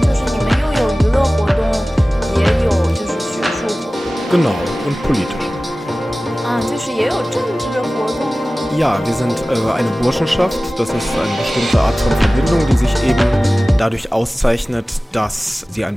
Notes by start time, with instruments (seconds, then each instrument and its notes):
Already playing: ambient pad A#3 F4 D5 A5, string section D5 D6
0.03 fm bass D#1, grand piano D#3 D#4 G4 A#4 D5, ambient pad D#4, kick, closed hi-hat, tambourine
0.16 tambourine
0.27 cross-stick, open hi-hat, tambourine
0.40 fm bass D#1, grand piano D#3 D#4 G4 A#4 D5, closed hi-hat, tambourine
0.51 kick, clap, closed hi-hat, tambourine
0.65 tambourine
0.76 fm bass D#1, grand piano D#3 D#4 G4 A#4 D5, clap, open hi-hat, tambourine
0.80 ambient pad G5
0.89 closed hi-hat, tambourine
1.00 kick, closed hi-hat, tambourine
1.13 fm bass D#2, grand piano D#3 D#4 G4 A#4 D5, cross-stick, closed hi-hat, tambourine
1.25 open hi-hat, tambourine
1.38 closed hi-hat, tambourine
1.49 fm bass E1, grand piano E3 E4 G4 A#4 C5, kalimba D5, kick, clap, closed hi-hat, tambourine
1.62 tambourine
1.73 open hi-hat, tambourine
1.87 closed hi-hat, tambourine
1.98 fm bass E1, grand piano E3 E4 G4 A#4 C5, kick, closed hi-hat, tambourine
2.11 closed hi-hat, tambourine
2.22 cross-stick, open hi-hat, tambourine
2.29 ambient pad C5
2.35 fm bass E2, grand piano E3 E4 G4 A#4 C5, closed hi-hat, tambourine
2.46 kalimba C5, kick, clap, closed hi-hat, tambourine
2.59 closed hi-hat, tambourine
2.71 fm bass E2, grand piano E4 G4 A#4 C5, open hi-hat, tambourine
2.84 closed hi-hat, tambourine
2.95 closed hi-hat, tambourine
3.09 grand piano F3 D#4 F4 A4 C5, closed hi-hat, tambourine
3.20 open hi-hat, tambourine
3.33 open hi-hat, tambourine
3.44 grand piano F3 D#4 F4 A4 C5, clap, closed hi-hat, tambourine
3.57 closed hi-hat, tambourine
3.69 open hi-hat, tambourine
3.81 closed hi-hat, tambourine
3.93 grand piano G3 D4 F4 G4 A#4, ambient pad F4, string section C5 C6, tambourine, downlifter
4.06 tambourine
4.14 ambient pad A#3, tambourine
4.19 ambient pad D5
4.31 grand piano G3 D4 F4 G4 A#4, tambourine
4.42 tambourine
4.54 tambourine
4.66 grand piano G3 D4 F4 G4 A#4, tambourine
4.80 ambient pad G5, tambourine
4.91 tambourine
5.03 grand piano G3 D4 F4 G4 A#4, tambourine
5.14 tambourine
5.28 tambourine
5.39 grand piano G3 D4 F4 G4 A#4, tambourine
5.53 tambourine
5.64 tambourine
5.77 tambourine
5.88 grand piano A#2 D4 F4 A4 A#4, tambourine
6.01 tambourine
6.13 tambourine
6.25 grand piano A#2 D4 F4 A4 A#4, tambourine
6.37 tambourine
6.50 tambourine
6.61 grand piano A#2 D4 F4 A4 A#4, tambourine
6.76 ambient pad A5, tambourine
6.86 tambourine
6.99 grand piano A#2 D4 F4 A4 A#4, tambourine
7.11 tambourine
7.24 tambourine
7.34 grand piano A#2 D4 F4 A4 A#4, tambourine
7.47 tambourine
7.59 tambourine
7.72 tambourine
7.83 grand piano D#3 D4 D#4 G4 A#4, ambient pad D#3, tambourine
7.96 tambourine
8.08 tambourine
8.21 grand piano D#3 D4 D#4 G4 A#4, tambourine
8.31 tambourine
8.45 tambourine
8.56 grand piano D#3 D4 D#4 G4 A#4, tambourine
8.60 ambient pad G5
8.70 tambourine
8.80 tambourine
8.94 grand piano D#3 D4 D#4 G4 A#4, tambourine
9.05 tambourine
9.18 tambourine
9.29 grand piano E3 C4 E4 G4 A#4, tambourine
9.43 tambourine
9.54 ambient pad E4, tambourine
9.68 tambourine
9.78 grand piano E3 C4 E4 G4 A#4, tambourine
9.93 tambourine
9.98 ambient pad C5
10.03 tambourine
10.16 grand piano E3 C4 E4 G4 A#4, tambourine
10.27 tambourine
10.41 tambourine
10.51 grand piano E3 C4 E4 G4 A#4, tambourine
10.65 tambourine
10.76 tambourine, reverse cymbal
10.89 grand piano E3 C4 E4 G4 A#4, tambourine
11.00 tambourine
11.13 grand piano E3 C4 E4 G4 C5, tambourine
11.24 tambourine
11.38 grand piano E3 C4 E4 G4 D5, tambourine
11.49 grand piano E3 C4 E4 G4 A#4, tambourine
11.62 tambourine
11.73 fm bass G1, grand piano G3 F4 G4 A#4 D5, ambient pad F4, string section G4 A#6, kick, closed hi-hat, crash, tambourine, downlifter, shaker
11.86 tambourine, shaker
11.98 open hi-hat, tambourine, shaker
12.11 fm bass G1, grand piano G3 F4 G4 A#4 D5, cross-stick, closed hi-hat, tambourine, shaker
12.22 ambient pad D5, kick, clap, closed hi-hat, tambourine, shaker
12.35 tambourine, shaker
12.47 fm bass G1, grand piano G3 F4 G4 A#4 D5, open hi-hat, tambourine, shaker
12.60 closed hi-hat, tambourine, shaker
12.71 kick, closed hi-hat, tambourine, shaker
12.84 fm bass G1, grand piano G3 F4 G4 A#4 D5, closed hi-hat, tambourine, shaker
12.95 cross-stick, open hi-hat, tambourine, shaker
13.09 fm bass G1, grand piano G3 F4 G4 A#4 F5, closed hi-hat, tambourine, shaker
13.20 kalimba D5, kick, clap, closed hi-hat, tambourine, shaker
13.32 fm bass G2, grand piano G3 F4 G4 A#4 G5, cross-stick, tambourine, shaker
13.44 fm bass G2, grand piano A#3 F4 G4 A#4 D5, open hi-hat, tambourine, shaker
13.57 closed hi-hat, tambourine, shaker
13.68 fm bass A#1, grand piano A#3 F4 A4 A#4 D5, kick, closed hi-hat, tambourine, shaker